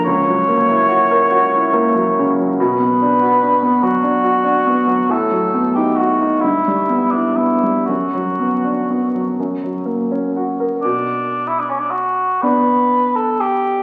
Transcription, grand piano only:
X:1
M:6/8
L:1/16
Q:3/8=44
K:Bm
V:1 name="Grand piano"
C,, F, ^A, E F ^A F E A, F, C, F, | B,, B, D F D B, F, D F D B, F, | A,, F, B, ^D F D G,, G, B, E B, G, | F,, F, B, D B, F, F,, F, ^A, C F ^A |
B,,6 [B,D]6 |]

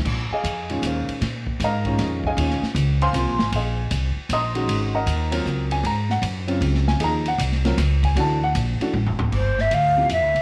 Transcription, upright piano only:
X:1
M:3/4
L:1/8
Q:"Swing" 1/4=155
K:Abmix
V:1 name="Upright piano"
z [Aefa]3 [FBcf]2 | z2 [Befb]3 [Aefa]- | [Aefa] z2 [cfac']3 | [Aefa]2 z2 [ebc'e']2- |
[ebc'e'] [Begb]2 z2 a | b g z3 a | b g z3 a | =a ^f z4 |
[K:Gdor] z6 |]
V:2 name="Upright piano"
z3 [B,,E,A,D]3 | z3 [B,,E,A,D]3 | [B,,E,A,D] z3 [C,F,B,F] z | z4 z [E,A,DG]- |
[E,A,DG]2 z [G,CFB]3 | z3 [D,G,CF]3 | [F,B,EA] z2 [G,CFB] z2 | [=E,=A,=D^F] z2 [E,A,DF] z2 |
[K:Gdor] z3 [C,F,B,EG] z2 |]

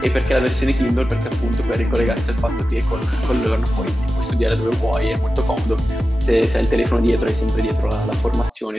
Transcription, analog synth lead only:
X:1
M:4/4
L:1/16
Q:1/4=141
K:Am
V:1 name="Analog synth lead"
A, z A, G, z A, z E z4 z A, A, E | A, z A, G, z A, z E z3 G, z A, _B, A, | A, z A, G, z A, z E z4 z A, A, E | A, z A, G, z A, z E z4 z A, A, E |
A, z A, G, z A, z E z4 z A, A, E |]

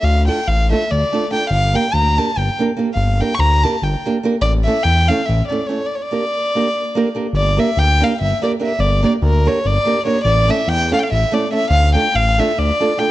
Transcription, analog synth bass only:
X:1
M:7/8
L:1/8
Q:1/4=144
K:none
V:1 name="Analog synth bass" clef=bass
D,,2 A,,,2 D,, z2 | G,,,2 D,,2 G,,, z2 | G,,,2 D,,2 G,,, z2 | A,,,2 E,,2 A,,, z2 |
z6 z | G,,,2 D,,2 G,,, z2 | G,,,2 D,,2 G,,, z2 | A,,,2 E,,2 A,,, z2 |
D,,2 A,,,2 D,, z2 |]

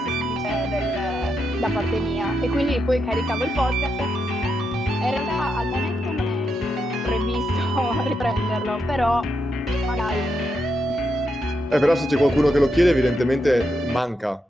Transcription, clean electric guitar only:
X:1
M:4/4
L:1/8
Q:"Swing" 1/4=137
K:Emix
V:1 name="Clean electric guitar" clef=bass
[E,,B,,]2 [E,,C,] [E,,C,] [E,,B,,]2 [E,,C,] [E,,C,] | [E,,B,,]2 [E,,C,] [E,,C,] [E,,B,,]2 [E,,C,] [E,,C,] | [B,,F,]2 [B,,G,] [B,,G,] [B,,F,]2 [B,,G,] [B,,G,] | [B,,F,]2 [B,,G,] [B,,G,] [B,,F,]2 [B,,G,] [B,,G,] |
[B,,F,]2 [B,,G,] [B,,G,] [B,,F,]2 [B,,G,] [B,,G,] | [E,,B,,]2 [E,,C,] [E,,C,] [B,,F,]2 [B,,G,] [B,,G,] | [E,,B,,]2 [E,,C,] [E,,C,] [E,,B,,]2 [E,,C,] [E,,C,] | [E,,B,,]2 [E,,C,] [E,,C,] [E,,B,,]2 [E,,C,] [E,,C,] |]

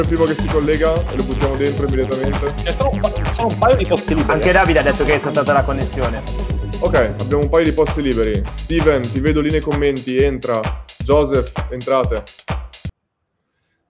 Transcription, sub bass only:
X:1
M:4/4
L:1/16
Q:1/4=130
K:G#m
V:1 name="Sub bass" clef=bass
G,,, z2 G,,,2 G,,,3 G,,,3 G,,,2 G,,3 | G,,, z2 G,,,2 G,,,3 G,,,3 G,,,2 G,,3 | G,,, z2 G,,,2 G,,,3 G,,,3 F,,, z4 | G,,, z2 G,,,2 G,,,3 G,,,3 G,,,2 G,,3 |
G,,, z2 G,,,2 G,,,3 G,,,3 G,,,2 G,,3 | z16 | z16 |]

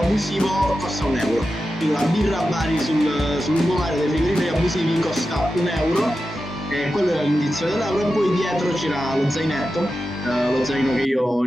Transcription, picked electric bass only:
X:1
M:4/4
L:1/8
Q:1/4=152
K:Glyd
V:1 name="Picked electric bass" clef=bass
G,,, G,,, G,,, G,,, G,,, G,,, G,,, A,,, | A,,, A,,, A,,, A,,, A,,, A,,, A,,, A,,, | G,,, G,,, G,,, G,,, G,,, G,,, G,,, A,,, | A,,, A,,, A,,, A,,, A,,, A,,, A,,, A,,, |
G,,, G,,, G,,, G,,, G,,,2 G,,, G,,, | G,,, G,,, G,,, G,,, G,,,2 G,,, G,,, | G,,, G,,, G,,, G,,, G,,,2 G,,, G,,, |]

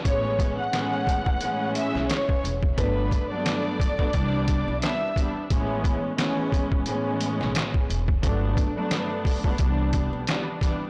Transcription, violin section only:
X:1
M:4/4
L:1/16
Q:"Swing 16ths" 1/4=88
K:A
V:1 name="Violin section"
[cc']3 [ff']6- [ff'] [ee']2 [cc']2 z2 | [Bb]3 [dd']8- [dd'] [ee']2 z2 | z16 | z16 |]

